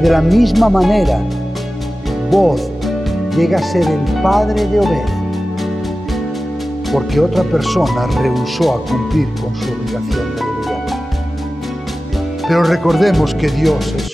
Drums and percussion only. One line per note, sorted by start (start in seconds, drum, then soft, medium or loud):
0.04 kick medium
0.04 snare soft
0.30 snare soft
0.55 cross-stick medium
0.55 snare soft
0.80 kick soft
0.80 snare soft
1.05 kick medium
1.05 snare soft
1.30 snare soft
1.55 cross-stick medium
1.55 snare soft
1.80 kick soft
1.80 snare soft
2.06 kick medium
2.06 cross-stick medium
2.06 snare soft
2.31 snare soft
2.56 snare soft
2.81 kick soft
2.81 cross-stick medium
2.81 snare soft
3.06 kick medium
3.06 snare soft
3.31 snare soft
3.56 snare soft
3.82 kick soft
3.82 cross-stick medium
3.82 snare soft
4.06 kick medium
4.06 snare soft
4.32 snare soft
4.57 cross-stick medium
4.57 snare soft
4.82 kick soft
4.82 snare soft
5.07 kick medium
5.07 snare soft
5.33 snare soft
5.58 cross-stick medium
5.58 snare soft
5.83 kick soft
5.83 snare soft
6.09 kick medium
6.09 cross-stick medium
6.09 snare soft
6.34 snare soft
6.59 snare soft
6.84 kick soft
6.84 cross-stick medium
6.84 snare soft
7.09 kick medium
7.09 snare soft
7.35 snare soft
7.60 snare soft
7.85 kick soft
7.85 cross-stick medium
7.85 snare soft
8.10 kick medium
8.10 snare soft
8.36 snare soft
8.61 cross-stick medium
8.61 snare soft
8.86 kick soft
8.86 snare soft
9.11 kick medium
9.11 snare soft
9.36 snare soft
9.61 cross-stick medium
9.61 snare soft
9.86 kick soft
9.86 snare soft
10.11 kick medium
10.11 cross-stick medium
10.11 snare soft
10.36 snare soft
10.62 snare soft
10.87 kick soft
10.87 cross-stick medium
10.87 snare soft
11.12 kick medium
11.12 snare soft
11.37 snare soft
11.62 snare soft
11.87 kick soft
11.87 cross-stick medium
11.87 snare soft
12.13 kick medium
12.13 snare soft
12.38 snare soft
12.64 cross-stick medium
12.64 snare soft
12.89 kick soft
12.89 snare soft
13.14 kick medium
13.14 snare soft
13.48 snare soft
13.65 snare soft
13.81 snare medium
13.98 snare medium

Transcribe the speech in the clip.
de la misma manera, Boz llega a ser el padre de Obed porque otra persona rehusó a cumplir con su obligación de leveriato. Pero recordemos que Dios es